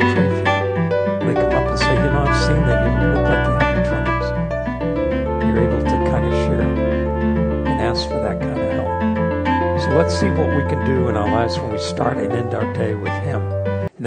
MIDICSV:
0, 0, Header, 1, 6, 480
1, 0, Start_track
1, 0, Key_signature, 1, "major"
1, 0, Tempo, 600000
1, 1086, Time_signature, 3, 2, 24, 8
1, 11101, End_track
2, 0, Start_track
2, 0, Title_t, "Marimba"
2, 0, Program_c, 0, 12
2, 127, Note_on_c, 0, 71, 85
2, 282, Note_off_c, 0, 71, 0
2, 367, Note_on_c, 0, 79, 111
2, 485, Note_on_c, 0, 71, 81
2, 522, Note_off_c, 0, 79, 0
2, 642, Note_off_c, 0, 71, 0
2, 727, Note_on_c, 0, 74, 101
2, 882, Note_off_c, 0, 74, 0
2, 966, Note_on_c, 0, 67, 87
2, 1088, Note_on_c, 0, 74, 103
2, 1122, Note_off_c, 0, 67, 0
2, 1243, Note_off_c, 0, 74, 0
2, 1327, Note_on_c, 0, 86, 86
2, 1482, Note_off_c, 0, 86, 0
2, 1567, Note_on_c, 0, 74, 80
2, 1723, Note_off_c, 0, 74, 0
2, 1808, Note_on_c, 0, 86, 103
2, 1926, Note_on_c, 0, 74, 79
2, 1963, Note_off_c, 0, 86, 0
2, 2082, Note_off_c, 0, 74, 0
2, 2166, Note_on_c, 0, 76, 107
2, 2322, Note_off_c, 0, 76, 0
2, 2404, Note_on_c, 0, 71, 85
2, 2524, Note_on_c, 0, 74, 98
2, 2561, Note_off_c, 0, 71, 0
2, 2681, Note_off_c, 0, 74, 0
2, 2766, Note_on_c, 0, 86, 80
2, 2922, Note_off_c, 0, 86, 0
2, 3009, Note_on_c, 0, 74, 73
2, 3163, Note_off_c, 0, 74, 0
2, 3247, Note_on_c, 0, 86, 93
2, 3367, Note_on_c, 0, 74, 74
2, 3402, Note_off_c, 0, 86, 0
2, 3522, Note_off_c, 0, 74, 0
2, 3604, Note_on_c, 0, 76, 90
2, 3761, Note_off_c, 0, 76, 0
2, 3848, Note_on_c, 0, 71, 74
2, 3967, Note_on_c, 0, 72, 85
2, 4003, Note_off_c, 0, 71, 0
2, 4122, Note_off_c, 0, 72, 0
2, 4208, Note_on_c, 0, 81, 77
2, 4363, Note_off_c, 0, 81, 0
2, 4449, Note_on_c, 0, 72, 66
2, 4603, Note_off_c, 0, 72, 0
2, 4686, Note_on_c, 0, 81, 88
2, 4806, Note_on_c, 0, 72, 69
2, 4842, Note_off_c, 0, 81, 0
2, 4962, Note_off_c, 0, 72, 0
2, 5046, Note_on_c, 0, 74, 89
2, 5202, Note_off_c, 0, 74, 0
2, 5287, Note_on_c, 0, 69, 75
2, 5406, Note_on_c, 0, 72, 89
2, 5442, Note_off_c, 0, 69, 0
2, 5562, Note_off_c, 0, 72, 0
2, 5645, Note_on_c, 0, 81, 70
2, 5802, Note_off_c, 0, 81, 0
2, 5888, Note_on_c, 0, 72, 64
2, 6043, Note_off_c, 0, 72, 0
2, 6128, Note_on_c, 0, 81, 84
2, 6246, Note_on_c, 0, 72, 60
2, 6283, Note_off_c, 0, 81, 0
2, 6402, Note_off_c, 0, 72, 0
2, 6484, Note_on_c, 0, 74, 89
2, 6641, Note_off_c, 0, 74, 0
2, 6724, Note_on_c, 0, 69, 67
2, 6840, Note_on_c, 0, 72, 83
2, 6881, Note_off_c, 0, 69, 0
2, 7000, Note_off_c, 0, 72, 0
2, 7082, Note_on_c, 0, 81, 75
2, 7241, Note_off_c, 0, 81, 0
2, 7323, Note_on_c, 0, 72, 73
2, 7481, Note_off_c, 0, 72, 0
2, 7564, Note_on_c, 0, 81, 104
2, 7685, Note_on_c, 0, 72, 75
2, 7721, Note_off_c, 0, 81, 0
2, 7842, Note_off_c, 0, 72, 0
2, 7924, Note_on_c, 0, 74, 97
2, 8081, Note_off_c, 0, 74, 0
2, 8167, Note_on_c, 0, 69, 69
2, 8285, Note_on_c, 0, 72, 73
2, 8322, Note_off_c, 0, 69, 0
2, 8442, Note_off_c, 0, 72, 0
2, 8526, Note_on_c, 0, 81, 65
2, 8682, Note_off_c, 0, 81, 0
2, 8764, Note_on_c, 0, 72, 60
2, 8921, Note_off_c, 0, 72, 0
2, 9008, Note_on_c, 0, 81, 77
2, 9130, Note_on_c, 0, 72, 63
2, 9163, Note_off_c, 0, 81, 0
2, 9283, Note_off_c, 0, 72, 0
2, 9369, Note_on_c, 0, 74, 73
2, 9523, Note_off_c, 0, 74, 0
2, 9611, Note_on_c, 0, 69, 67
2, 9734, Note_on_c, 0, 71, 77
2, 9764, Note_off_c, 0, 69, 0
2, 9885, Note_off_c, 0, 71, 0
2, 9972, Note_on_c, 0, 79, 60
2, 10124, Note_off_c, 0, 79, 0
2, 10212, Note_on_c, 0, 71, 55
2, 10364, Note_off_c, 0, 71, 0
2, 10448, Note_on_c, 0, 79, 75
2, 10568, Note_on_c, 0, 71, 57
2, 10603, Note_off_c, 0, 79, 0
2, 10723, Note_off_c, 0, 71, 0
2, 10806, Note_on_c, 0, 74, 79
2, 10962, Note_off_c, 0, 74, 0
2, 11051, Note_on_c, 0, 67, 61
2, 11101, Note_off_c, 0, 67, 0
2, 11101, End_track
3, 0, Start_track
3, 0, Title_t, "Grand piano"
3, 0, Program_c, 1, 0
3, 125, Note_on_c, 1, 71, 87
3, 245, Note_on_c, 1, 64, 79
3, 282, Note_off_c, 1, 71, 0
3, 402, Note_off_c, 1, 64, 0
3, 486, Note_on_c, 1, 67, 83
3, 642, Note_off_c, 1, 67, 0
3, 726, Note_on_c, 1, 71, 98
3, 882, Note_off_c, 1, 71, 0
3, 967, Note_on_c, 1, 62, 84
3, 1086, Note_on_c, 1, 66, 107
3, 1122, Note_off_c, 1, 62, 0
3, 1242, Note_off_c, 1, 66, 0
3, 1325, Note_on_c, 1, 74, 81
3, 1482, Note_off_c, 1, 74, 0
3, 1567, Note_on_c, 1, 74, 83
3, 1685, Note_on_c, 1, 64, 75
3, 1722, Note_off_c, 1, 74, 0
3, 1842, Note_off_c, 1, 64, 0
3, 1924, Note_on_c, 1, 71, 81
3, 2081, Note_off_c, 1, 71, 0
3, 2166, Note_on_c, 1, 74, 94
3, 2322, Note_off_c, 1, 74, 0
3, 2404, Note_on_c, 1, 62, 78
3, 2526, Note_on_c, 1, 66, 94
3, 2561, Note_off_c, 1, 62, 0
3, 2682, Note_off_c, 1, 66, 0
3, 2765, Note_on_c, 1, 74, 75
3, 2922, Note_off_c, 1, 74, 0
3, 3007, Note_on_c, 1, 74, 81
3, 3126, Note_on_c, 1, 64, 80
3, 3162, Note_off_c, 1, 74, 0
3, 3282, Note_off_c, 1, 64, 0
3, 3364, Note_on_c, 1, 71, 74
3, 3521, Note_off_c, 1, 71, 0
3, 3606, Note_on_c, 1, 74, 92
3, 3762, Note_off_c, 1, 74, 0
3, 3845, Note_on_c, 1, 62, 78
3, 3966, Note_on_c, 1, 64, 84
3, 4002, Note_off_c, 1, 62, 0
3, 4122, Note_off_c, 1, 64, 0
3, 4206, Note_on_c, 1, 69, 68
3, 4362, Note_off_c, 1, 69, 0
3, 4448, Note_on_c, 1, 69, 70
3, 4566, Note_on_c, 1, 62, 74
3, 4603, Note_off_c, 1, 69, 0
3, 4722, Note_off_c, 1, 62, 0
3, 4805, Note_on_c, 1, 65, 68
3, 4962, Note_off_c, 1, 65, 0
3, 5046, Note_on_c, 1, 69, 87
3, 5202, Note_off_c, 1, 69, 0
3, 5286, Note_on_c, 1, 60, 72
3, 5407, Note_on_c, 1, 64, 83
3, 5442, Note_off_c, 1, 60, 0
3, 5562, Note_off_c, 1, 64, 0
3, 5646, Note_on_c, 1, 69, 62
3, 5802, Note_off_c, 1, 69, 0
3, 5886, Note_on_c, 1, 69, 70
3, 6007, Note_on_c, 1, 62, 63
3, 6042, Note_off_c, 1, 69, 0
3, 6162, Note_off_c, 1, 62, 0
3, 6247, Note_on_c, 1, 65, 67
3, 6402, Note_off_c, 1, 65, 0
3, 6486, Note_on_c, 1, 69, 82
3, 6642, Note_off_c, 1, 69, 0
3, 6727, Note_on_c, 1, 60, 68
3, 6848, Note_on_c, 1, 64, 89
3, 6882, Note_off_c, 1, 60, 0
3, 7003, Note_off_c, 1, 64, 0
3, 7088, Note_on_c, 1, 69, 65
3, 7243, Note_off_c, 1, 69, 0
3, 7326, Note_on_c, 1, 69, 74
3, 7447, Note_on_c, 1, 62, 78
3, 7482, Note_off_c, 1, 69, 0
3, 7602, Note_off_c, 1, 62, 0
3, 7687, Note_on_c, 1, 65, 80
3, 7842, Note_off_c, 1, 65, 0
3, 7925, Note_on_c, 1, 69, 94
3, 8082, Note_off_c, 1, 69, 0
3, 8165, Note_on_c, 1, 60, 69
3, 8285, Note_on_c, 1, 64, 78
3, 8322, Note_off_c, 1, 60, 0
3, 8442, Note_off_c, 1, 64, 0
3, 8525, Note_on_c, 1, 69, 58
3, 8682, Note_off_c, 1, 69, 0
3, 8764, Note_on_c, 1, 69, 67
3, 8886, Note_on_c, 1, 62, 62
3, 8921, Note_off_c, 1, 69, 0
3, 9042, Note_off_c, 1, 62, 0
3, 9126, Note_on_c, 1, 65, 60
3, 9282, Note_off_c, 1, 65, 0
3, 9366, Note_on_c, 1, 69, 78
3, 9522, Note_off_c, 1, 69, 0
3, 9606, Note_on_c, 1, 60, 62
3, 9724, Note_on_c, 1, 62, 60
3, 9762, Note_off_c, 1, 60, 0
3, 9843, Note_on_c, 1, 66, 77
3, 9881, Note_off_c, 1, 62, 0
3, 10001, Note_off_c, 1, 66, 0
3, 10082, Note_on_c, 1, 71, 59
3, 10241, Note_off_c, 1, 71, 0
3, 10324, Note_on_c, 1, 71, 59
3, 10481, Note_off_c, 1, 71, 0
3, 10683, Note_on_c, 1, 67, 62
3, 10841, Note_off_c, 1, 67, 0
3, 10924, Note_on_c, 1, 71, 76
3, 11081, Note_off_c, 1, 71, 0
3, 11101, End_track
4, 0, Start_track
4, 0, Title_t, "Clarinet"
4, 0, Program_c, 2, 71
4, 0, Note_on_c, 2, 66, 96
4, 141, Note_off_c, 2, 66, 0
4, 217, Note_on_c, 2, 66, 81
4, 391, Note_off_c, 2, 66, 0
4, 470, Note_on_c, 2, 66, 62
4, 644, Note_off_c, 2, 66, 0
4, 724, Note_on_c, 2, 66, 48
4, 896, Note_off_c, 2, 66, 0
4, 1093, Note_on_c, 2, 62, 51
4, 1266, Note_off_c, 2, 62, 0
4, 1342, Note_on_c, 2, 62, 62
4, 1516, Note_off_c, 2, 62, 0
4, 1589, Note_on_c, 2, 62, 85
4, 1764, Note_off_c, 2, 62, 0
4, 1835, Note_on_c, 2, 62, 86
4, 2012, Note_off_c, 2, 62, 0
4, 2091, Note_on_c, 2, 62, 86
4, 2266, Note_off_c, 2, 62, 0
4, 2340, Note_on_c, 2, 62, 92
4, 2516, Note_off_c, 2, 62, 0
4, 2590, Note_on_c, 2, 62, 98
4, 2766, Note_off_c, 2, 62, 0
4, 2837, Note_on_c, 2, 62, 82
4, 3015, Note_off_c, 2, 62, 0
4, 3089, Note_on_c, 2, 62, 74
4, 3266, Note_off_c, 2, 62, 0
4, 3341, Note_on_c, 2, 62, 58
4, 3518, Note_off_c, 2, 62, 0
4, 3591, Note_on_c, 2, 62, 45
4, 3768, Note_off_c, 2, 62, 0
4, 3964, Note_on_c, 2, 65, 44
4, 4140, Note_off_c, 2, 65, 0
4, 4213, Note_on_c, 2, 65, 60
4, 4390, Note_off_c, 2, 65, 0
4, 4461, Note_on_c, 2, 65, 70
4, 4639, Note_off_c, 2, 65, 0
4, 4712, Note_on_c, 2, 65, 71
4, 4890, Note_off_c, 2, 65, 0
4, 4964, Note_on_c, 2, 65, 84
4, 5142, Note_off_c, 2, 65, 0
4, 5214, Note_on_c, 2, 65, 73
4, 5392, Note_off_c, 2, 65, 0
4, 5468, Note_on_c, 2, 65, 81
4, 5645, Note_off_c, 2, 65, 0
4, 5714, Note_on_c, 2, 65, 75
4, 5892, Note_off_c, 2, 65, 0
4, 5967, Note_on_c, 2, 65, 68
4, 6145, Note_off_c, 2, 65, 0
4, 6220, Note_on_c, 2, 65, 51
4, 6397, Note_off_c, 2, 65, 0
4, 6473, Note_on_c, 2, 65, 40
4, 6650, Note_off_c, 2, 65, 0
4, 6844, Note_on_c, 2, 64, 43
4, 7021, Note_off_c, 2, 64, 0
4, 7094, Note_on_c, 2, 64, 60
4, 7271, Note_off_c, 2, 64, 0
4, 7344, Note_on_c, 2, 64, 69
4, 7521, Note_off_c, 2, 64, 0
4, 7593, Note_on_c, 2, 64, 83
4, 7771, Note_off_c, 2, 64, 0
4, 7840, Note_on_c, 2, 64, 85
4, 8019, Note_off_c, 2, 64, 0
4, 8094, Note_on_c, 2, 64, 81
4, 8272, Note_off_c, 2, 64, 0
4, 8348, Note_on_c, 2, 64, 79
4, 8525, Note_off_c, 2, 64, 0
4, 8597, Note_on_c, 2, 64, 69
4, 8775, Note_off_c, 2, 64, 0
4, 8848, Note_on_c, 2, 64, 62
4, 9025, Note_off_c, 2, 64, 0
4, 9099, Note_on_c, 2, 64, 48
4, 9277, Note_off_c, 2, 64, 0
4, 9353, Note_on_c, 2, 64, 38
4, 9529, Note_off_c, 2, 64, 0
4, 11101, End_track
5, 0, Start_track
5, 0, Title_t, "Cello"
5, 0, Program_c, 3, 42
5, 3, Note_on_c, 3, 59, 111
5, 94, Note_off_c, 3, 59, 0
5, 124, Note_on_c, 3, 54, 93
5, 215, Note_off_c, 3, 54, 0
5, 364, Note_on_c, 3, 62, 109
5, 455, Note_off_c, 3, 62, 0
5, 605, Note_on_c, 3, 52, 93
5, 695, Note_off_c, 3, 52, 0
5, 845, Note_on_c, 3, 55, 79
5, 936, Note_off_c, 3, 55, 0
5, 966, Note_on_c, 3, 52, 89
5, 1056, Note_off_c, 3, 52, 0
5, 1207, Note_on_c, 3, 64, 85
5, 1296, Note_off_c, 3, 64, 0
5, 1444, Note_on_c, 3, 62, 104
5, 1535, Note_off_c, 3, 62, 0
5, 1565, Note_on_c, 3, 54, 86
5, 1655, Note_off_c, 3, 54, 0
5, 1804, Note_on_c, 3, 64, 91
5, 1895, Note_off_c, 3, 64, 0
5, 2046, Note_on_c, 3, 52, 82
5, 2136, Note_off_c, 3, 52, 0
5, 2285, Note_on_c, 3, 59, 73
5, 2376, Note_off_c, 3, 59, 0
5, 2405, Note_on_c, 3, 52, 81
5, 2495, Note_off_c, 3, 52, 0
5, 2643, Note_on_c, 3, 64, 74
5, 2734, Note_off_c, 3, 64, 0
5, 2882, Note_on_c, 3, 62, 98
5, 2974, Note_off_c, 3, 62, 0
5, 3003, Note_on_c, 3, 54, 78
5, 3094, Note_off_c, 3, 54, 0
5, 3245, Note_on_c, 3, 64, 90
5, 3335, Note_off_c, 3, 64, 0
5, 3486, Note_on_c, 3, 52, 80
5, 3576, Note_off_c, 3, 52, 0
5, 3726, Note_on_c, 3, 59, 69
5, 3816, Note_off_c, 3, 59, 0
5, 3845, Note_on_c, 3, 52, 70
5, 3935, Note_off_c, 3, 52, 0
5, 4088, Note_on_c, 3, 60, 76
5, 4177, Note_off_c, 3, 60, 0
5, 4325, Note_on_c, 3, 57, 95
5, 4415, Note_off_c, 3, 57, 0
5, 4445, Note_on_c, 3, 52, 75
5, 4536, Note_off_c, 3, 52, 0
5, 4684, Note_on_c, 3, 60, 80
5, 4775, Note_off_c, 3, 60, 0
5, 4923, Note_on_c, 3, 50, 74
5, 5014, Note_off_c, 3, 50, 0
5, 5166, Note_on_c, 3, 53, 68
5, 5256, Note_off_c, 3, 53, 0
5, 5286, Note_on_c, 3, 50, 71
5, 5376, Note_off_c, 3, 50, 0
5, 5527, Note_on_c, 3, 60, 69
5, 5616, Note_off_c, 3, 60, 0
5, 5766, Note_on_c, 3, 57, 85
5, 5856, Note_off_c, 3, 57, 0
5, 5886, Note_on_c, 3, 52, 71
5, 5976, Note_off_c, 3, 52, 0
5, 6124, Note_on_c, 3, 60, 83
5, 6214, Note_off_c, 3, 60, 0
5, 6365, Note_on_c, 3, 50, 64
5, 6456, Note_off_c, 3, 50, 0
5, 6606, Note_on_c, 3, 53, 70
5, 6696, Note_off_c, 3, 53, 0
5, 6725, Note_on_c, 3, 50, 67
5, 6815, Note_off_c, 3, 50, 0
5, 6965, Note_on_c, 3, 60, 74
5, 7055, Note_off_c, 3, 60, 0
5, 7205, Note_on_c, 3, 57, 96
5, 7296, Note_off_c, 3, 57, 0
5, 7326, Note_on_c, 3, 52, 73
5, 7416, Note_off_c, 3, 52, 0
5, 7565, Note_on_c, 3, 60, 97
5, 7655, Note_off_c, 3, 60, 0
5, 7806, Note_on_c, 3, 50, 76
5, 7896, Note_off_c, 3, 50, 0
5, 8047, Note_on_c, 3, 53, 76
5, 8137, Note_off_c, 3, 53, 0
5, 8166, Note_on_c, 3, 50, 70
5, 8256, Note_off_c, 3, 50, 0
5, 8407, Note_on_c, 3, 60, 66
5, 8497, Note_off_c, 3, 60, 0
5, 8647, Note_on_c, 3, 57, 81
5, 8737, Note_off_c, 3, 57, 0
5, 8766, Note_on_c, 3, 52, 63
5, 8856, Note_off_c, 3, 52, 0
5, 9008, Note_on_c, 3, 60, 82
5, 9097, Note_off_c, 3, 60, 0
5, 9246, Note_on_c, 3, 50, 68
5, 9336, Note_off_c, 3, 50, 0
5, 9486, Note_on_c, 3, 53, 60
5, 9576, Note_off_c, 3, 53, 0
5, 9605, Note_on_c, 3, 50, 64
5, 9695, Note_off_c, 3, 50, 0
5, 10085, Note_on_c, 3, 59, 76
5, 10175, Note_off_c, 3, 59, 0
5, 10207, Note_on_c, 3, 54, 59
5, 10296, Note_off_c, 3, 54, 0
5, 10446, Note_on_c, 3, 62, 74
5, 10536, Note_off_c, 3, 62, 0
5, 10927, Note_on_c, 3, 55, 63
5, 11017, Note_off_c, 3, 55, 0
5, 11047, Note_on_c, 3, 52, 66
5, 11101, Note_off_c, 3, 52, 0
5, 11101, End_track
6, 0, Start_track
6, 0, Title_t, "Double bass"
6, 0, Program_c, 4, 43
6, 0, Note_on_c, 4, 43, 88
6, 957, Note_off_c, 4, 43, 0
6, 1084, Note_on_c, 4, 35, 93
6, 3837, Note_off_c, 4, 35, 0
6, 3963, Note_on_c, 4, 38, 78
6, 6717, Note_off_c, 4, 38, 0
6, 6845, Note_on_c, 4, 41, 72
6, 9597, Note_off_c, 4, 41, 0
6, 9724, Note_on_c, 4, 43, 65
6, 11101, Note_off_c, 4, 43, 0
6, 11101, End_track
0, 0, End_of_file